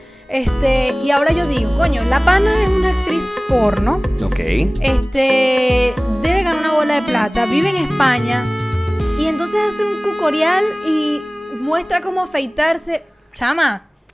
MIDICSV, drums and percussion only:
0, 0, Header, 1, 2, 480
1, 0, Start_track
1, 0, Key_signature, 4, "major"
1, 0, Tempo, 550459
1, 405, Time_signature, 4, 2, 24, 8
1, 12191, End_track
2, 0, Start_track
2, 0, Title_t, "Drums"
2, 404, Note_on_c, 9, 82, 71
2, 405, Note_on_c, 9, 36, 110
2, 491, Note_off_c, 9, 82, 0
2, 492, Note_off_c, 9, 36, 0
2, 542, Note_on_c, 9, 82, 50
2, 630, Note_off_c, 9, 82, 0
2, 642, Note_on_c, 9, 82, 55
2, 729, Note_off_c, 9, 82, 0
2, 778, Note_on_c, 9, 37, 77
2, 779, Note_on_c, 9, 82, 94
2, 865, Note_off_c, 9, 37, 0
2, 866, Note_off_c, 9, 82, 0
2, 874, Note_on_c, 9, 82, 71
2, 961, Note_off_c, 9, 82, 0
2, 1018, Note_on_c, 9, 37, 87
2, 1022, Note_on_c, 9, 82, 52
2, 1106, Note_off_c, 9, 37, 0
2, 1109, Note_off_c, 9, 82, 0
2, 1125, Note_on_c, 9, 36, 86
2, 1134, Note_on_c, 9, 82, 52
2, 1212, Note_off_c, 9, 36, 0
2, 1221, Note_off_c, 9, 82, 0
2, 1251, Note_on_c, 9, 82, 96
2, 1338, Note_off_c, 9, 82, 0
2, 1365, Note_on_c, 9, 36, 91
2, 1368, Note_on_c, 9, 37, 91
2, 1369, Note_on_c, 9, 82, 69
2, 1452, Note_off_c, 9, 36, 0
2, 1455, Note_off_c, 9, 37, 0
2, 1457, Note_off_c, 9, 82, 0
2, 1504, Note_on_c, 9, 82, 43
2, 1591, Note_off_c, 9, 82, 0
2, 1605, Note_on_c, 9, 36, 96
2, 1605, Note_on_c, 9, 37, 92
2, 1605, Note_on_c, 9, 82, 56
2, 1692, Note_off_c, 9, 36, 0
2, 1692, Note_off_c, 9, 37, 0
2, 1693, Note_off_c, 9, 82, 0
2, 1731, Note_on_c, 9, 82, 108
2, 1818, Note_off_c, 9, 82, 0
2, 1841, Note_on_c, 9, 82, 70
2, 1848, Note_on_c, 9, 37, 89
2, 1928, Note_off_c, 9, 82, 0
2, 1935, Note_off_c, 9, 37, 0
2, 1976, Note_on_c, 9, 82, 45
2, 2063, Note_off_c, 9, 82, 0
2, 2080, Note_on_c, 9, 82, 50
2, 2168, Note_off_c, 9, 82, 0
2, 2225, Note_on_c, 9, 82, 110
2, 2312, Note_off_c, 9, 82, 0
2, 2324, Note_on_c, 9, 82, 72
2, 2325, Note_on_c, 9, 36, 107
2, 2411, Note_off_c, 9, 82, 0
2, 2412, Note_off_c, 9, 36, 0
2, 2462, Note_on_c, 9, 82, 46
2, 2550, Note_off_c, 9, 82, 0
2, 2561, Note_on_c, 9, 82, 53
2, 2648, Note_off_c, 9, 82, 0
2, 2698, Note_on_c, 9, 37, 77
2, 2699, Note_on_c, 9, 82, 91
2, 2785, Note_off_c, 9, 37, 0
2, 2786, Note_off_c, 9, 82, 0
2, 2793, Note_on_c, 9, 82, 74
2, 2880, Note_off_c, 9, 82, 0
2, 2938, Note_on_c, 9, 37, 89
2, 2941, Note_on_c, 9, 82, 57
2, 3025, Note_off_c, 9, 37, 0
2, 3029, Note_off_c, 9, 82, 0
2, 3044, Note_on_c, 9, 36, 82
2, 3054, Note_on_c, 9, 82, 50
2, 3132, Note_off_c, 9, 36, 0
2, 3141, Note_off_c, 9, 82, 0
2, 3172, Note_on_c, 9, 82, 97
2, 3259, Note_off_c, 9, 82, 0
2, 3285, Note_on_c, 9, 36, 90
2, 3287, Note_on_c, 9, 37, 92
2, 3289, Note_on_c, 9, 82, 71
2, 3372, Note_off_c, 9, 36, 0
2, 3375, Note_off_c, 9, 37, 0
2, 3376, Note_off_c, 9, 82, 0
2, 3424, Note_on_c, 9, 82, 44
2, 3511, Note_off_c, 9, 82, 0
2, 3524, Note_on_c, 9, 36, 93
2, 3524, Note_on_c, 9, 37, 95
2, 3524, Note_on_c, 9, 82, 52
2, 3611, Note_off_c, 9, 37, 0
2, 3612, Note_off_c, 9, 36, 0
2, 3612, Note_off_c, 9, 82, 0
2, 3650, Note_on_c, 9, 82, 109
2, 3737, Note_off_c, 9, 82, 0
2, 3760, Note_on_c, 9, 82, 74
2, 3767, Note_on_c, 9, 37, 87
2, 3847, Note_off_c, 9, 82, 0
2, 3854, Note_off_c, 9, 37, 0
2, 3895, Note_on_c, 9, 82, 45
2, 3982, Note_off_c, 9, 82, 0
2, 3999, Note_on_c, 9, 82, 50
2, 4086, Note_off_c, 9, 82, 0
2, 4145, Note_on_c, 9, 82, 106
2, 4232, Note_off_c, 9, 82, 0
2, 4244, Note_on_c, 9, 82, 69
2, 4245, Note_on_c, 9, 36, 106
2, 4331, Note_off_c, 9, 82, 0
2, 4332, Note_off_c, 9, 36, 0
2, 4382, Note_on_c, 9, 82, 49
2, 4469, Note_off_c, 9, 82, 0
2, 4481, Note_on_c, 9, 82, 54
2, 4568, Note_off_c, 9, 82, 0
2, 4618, Note_on_c, 9, 37, 81
2, 4619, Note_on_c, 9, 82, 90
2, 4705, Note_off_c, 9, 37, 0
2, 4706, Note_off_c, 9, 82, 0
2, 4714, Note_on_c, 9, 82, 72
2, 4801, Note_off_c, 9, 82, 0
2, 4859, Note_on_c, 9, 37, 87
2, 4863, Note_on_c, 9, 82, 53
2, 4946, Note_off_c, 9, 37, 0
2, 4950, Note_off_c, 9, 82, 0
2, 4965, Note_on_c, 9, 36, 79
2, 4975, Note_on_c, 9, 82, 50
2, 5052, Note_off_c, 9, 36, 0
2, 5063, Note_off_c, 9, 82, 0
2, 5093, Note_on_c, 9, 82, 94
2, 5181, Note_off_c, 9, 82, 0
2, 5206, Note_on_c, 9, 36, 90
2, 5209, Note_on_c, 9, 37, 91
2, 5211, Note_on_c, 9, 82, 70
2, 5293, Note_off_c, 9, 36, 0
2, 5296, Note_off_c, 9, 37, 0
2, 5298, Note_off_c, 9, 82, 0
2, 5346, Note_on_c, 9, 82, 42
2, 5433, Note_off_c, 9, 82, 0
2, 5446, Note_on_c, 9, 36, 94
2, 5446, Note_on_c, 9, 37, 96
2, 5446, Note_on_c, 9, 82, 54
2, 5533, Note_off_c, 9, 36, 0
2, 5533, Note_off_c, 9, 37, 0
2, 5534, Note_off_c, 9, 82, 0
2, 5573, Note_on_c, 9, 82, 106
2, 5660, Note_off_c, 9, 82, 0
2, 5683, Note_on_c, 9, 82, 69
2, 5690, Note_on_c, 9, 37, 84
2, 5770, Note_off_c, 9, 82, 0
2, 5777, Note_off_c, 9, 37, 0
2, 5817, Note_on_c, 9, 82, 45
2, 5904, Note_off_c, 9, 82, 0
2, 5922, Note_on_c, 9, 82, 51
2, 6009, Note_off_c, 9, 82, 0
2, 6066, Note_on_c, 9, 82, 104
2, 6154, Note_off_c, 9, 82, 0
2, 6165, Note_on_c, 9, 82, 69
2, 6166, Note_on_c, 9, 48, 54
2, 6252, Note_off_c, 9, 82, 0
2, 6253, Note_off_c, 9, 48, 0
2, 6298, Note_on_c, 9, 48, 46
2, 6304, Note_on_c, 9, 82, 46
2, 6385, Note_off_c, 9, 48, 0
2, 6391, Note_off_c, 9, 82, 0
2, 6403, Note_on_c, 9, 82, 50
2, 6406, Note_on_c, 9, 48, 56
2, 6490, Note_off_c, 9, 82, 0
2, 6493, Note_off_c, 9, 48, 0
2, 6538, Note_on_c, 9, 48, 52
2, 6541, Note_on_c, 9, 82, 91
2, 6625, Note_off_c, 9, 48, 0
2, 6628, Note_off_c, 9, 82, 0
2, 6635, Note_on_c, 9, 82, 70
2, 6646, Note_on_c, 9, 47, 66
2, 6723, Note_off_c, 9, 82, 0
2, 6733, Note_off_c, 9, 47, 0
2, 6778, Note_on_c, 9, 47, 58
2, 6783, Note_on_c, 9, 82, 54
2, 6865, Note_off_c, 9, 47, 0
2, 6871, Note_off_c, 9, 82, 0
2, 6886, Note_on_c, 9, 47, 70
2, 6896, Note_on_c, 9, 82, 49
2, 6973, Note_off_c, 9, 47, 0
2, 6983, Note_off_c, 9, 82, 0
2, 7013, Note_on_c, 9, 82, 95
2, 7017, Note_on_c, 9, 47, 65
2, 7100, Note_off_c, 9, 82, 0
2, 7104, Note_off_c, 9, 47, 0
2, 7126, Note_on_c, 9, 45, 76
2, 7132, Note_on_c, 9, 82, 70
2, 7213, Note_off_c, 9, 45, 0
2, 7219, Note_off_c, 9, 82, 0
2, 7258, Note_on_c, 9, 45, 69
2, 7266, Note_on_c, 9, 82, 41
2, 7346, Note_off_c, 9, 45, 0
2, 7354, Note_off_c, 9, 82, 0
2, 7365, Note_on_c, 9, 45, 82
2, 7367, Note_on_c, 9, 82, 52
2, 7452, Note_off_c, 9, 45, 0
2, 7454, Note_off_c, 9, 82, 0
2, 7492, Note_on_c, 9, 82, 112
2, 7497, Note_on_c, 9, 45, 75
2, 7579, Note_off_c, 9, 82, 0
2, 7584, Note_off_c, 9, 45, 0
2, 7603, Note_on_c, 9, 82, 70
2, 7606, Note_on_c, 9, 43, 88
2, 7690, Note_off_c, 9, 82, 0
2, 7693, Note_off_c, 9, 43, 0
2, 7736, Note_on_c, 9, 82, 42
2, 7737, Note_on_c, 9, 43, 79
2, 7824, Note_off_c, 9, 82, 0
2, 7825, Note_off_c, 9, 43, 0
2, 7845, Note_on_c, 9, 36, 104
2, 7845, Note_on_c, 9, 49, 83
2, 7932, Note_off_c, 9, 36, 0
2, 7932, Note_off_c, 9, 49, 0
2, 12191, End_track
0, 0, End_of_file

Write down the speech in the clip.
Este, y ahora yo digo, coño, la pana es una actriz porno. Ok. Este, debe ganar una bola de plata, vive en España. Y entonces hace un cucorial y muestra cómo afeitarse. Chama,